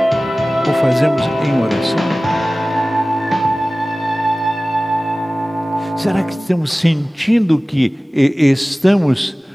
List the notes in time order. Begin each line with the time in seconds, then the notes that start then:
Already playing: F3 C4 E5
0.11 E1 E3 G3 C4 E4, kick, closed hi-hat
0.37 E1 G3 C4 E4, kick, closed hi-hat
0.63 E3 G3 C4 E4, closed hi-hat
0.92 closed hi-hat
1.17 E1 E3 G3 C4 E4, kick, closed hi-hat
1.44 G3 C4 E4, closed hi-hat
1.70 E3 G3 C4 E4, snare, closed hi-hat
1.96 G3 C4 E4, snare, closed hi-hat
2.10 snare
2.22 A1 A2 E3 A3 C4 A5, kick, crash
2.27 E4
3.32 snare
3.45 kick